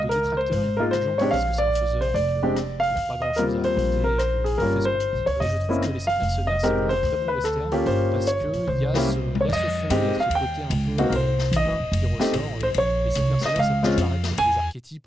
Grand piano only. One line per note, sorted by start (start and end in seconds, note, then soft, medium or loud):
0.09 0.38 A#4 medium
0.37 0.75 C5 medium
0.77 0.91 G#3 medium
0.77 0.92 A#3 medium
0.77 0.92 D#4 medium
0.77 0.92 F4 medium
0.77 0.82 A#4 medium
0.91 1.19 C5 medium
1.18 1.32 G#3 medium
1.18 1.33 C4 medium
1.18 1.33 D4 medium
1.18 1.33 G4 medium
1.18 1.33 C#5 medium
1.31 1.60 F5 medium
1.58 1.97 D5 medium
2.01 2.14 C5 medium
2.14 2.78 D5 medium
2.43 2.55 G#3 medium
2.43 2.55 C4 medium
2.43 2.55 D4 medium
2.43 2.55 G4 medium
2.80 3.23 F5 medium
3.22 3.37 D#5 medium
3.36 4.00 G3 soft
3.36 4.00 A#3 soft
3.36 4.00 C4 soft
3.36 4.00 F4 medium
3.36 3.42 A#4 medium
3.64 4.02 C5 medium
4.04 4.19 A#4 medium
4.18 4.44 C5 medium
4.44 4.60 G#4 medium
4.58 4.85 G3 soft
4.58 4.84 A#3 soft
4.58 4.83 A#4 medium
4.62 4.85 C#4 soft
4.62 4.85 F4 soft
4.85 5.24 C5 medium
5.26 5.40 C#5 medium
5.40 6.04 D#5 medium
5.69 5.81 A#3 medium
5.69 5.81 C4 soft
5.69 5.82 C#4 soft
5.69 5.82 E4 medium
6.07 6.46 F5 medium
6.47 6.63 D#5 medium
6.63 6.88 G#3 medium
6.63 6.88 C4 medium
6.63 6.88 D#4 medium
6.63 6.88 G4 medium
6.63 6.88 A#4 medium
6.89 7.28 C5 medium
7.28 7.43 B4 medium
7.44 7.87 A4 medium
7.72 8.24 A#3 medium
7.72 8.24 C#4 medium
7.72 8.24 F4 medium
7.72 8.24 G4 medium
7.87 8.28 C5 medium
8.27 8.65 C#5 medium
8.68 9.31 C5 medium
8.95 9.07 A#3 medium
8.95 9.08 C#4 medium
8.95 9.08 E4 medium
8.95 9.08 G4 medium
9.41 9.44 C#5 medium
9.45 9.50 D5 medium
9.53 10.20 D#5 medium
9.90 10.14 G#3 medium
9.90 10.14 C4 medium
9.90 10.14 D#4 medium
9.90 10.14 G4 medium
10.20 10.32 F5 medium
10.35 10.96 G5 medium
10.98 11.11 A#3 medium
10.98 11.11 C4 medium
10.98 11.11 D#4 medium
10.98 11.11 F#4 medium
11.09 11.13 A#4 medium
11.15 11.52 C5 medium
11.56 12.66 D#5 medium
12.20 12.33 A3 medium
12.20 12.33 C4 medium
12.20 12.33 D#4 medium
12.20 12.33 G4 medium
12.63 12.68 C5 medium
12.78 13.40 C#5 medium
13.46 13.58 D#5 medium
13.59 14.21 F5 medium
13.83 13.96 G#3 medium
13.83 13.96 C4 medium
13.83 13.96 C#4 medium
13.83 13.96 F4 medium
14.38 14.73 G#5 loud